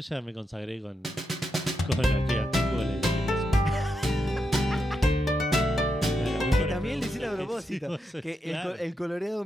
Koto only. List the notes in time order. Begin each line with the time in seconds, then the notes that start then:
2.04 C5
2.29 D5
2.54 E5
3.04 C5
3.28 A4
3.53 G4
5.03 C5
5.27 D5
5.40 F#5
5.53 E5
5.78 D5
6.40 C5
6.53 B4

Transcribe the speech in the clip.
ya me consagré con, con a, qué, a qué juego le dedicarías uno. Una de las Que mejores también lo hiciste a que propósito. Que el, claro. co- el coloreado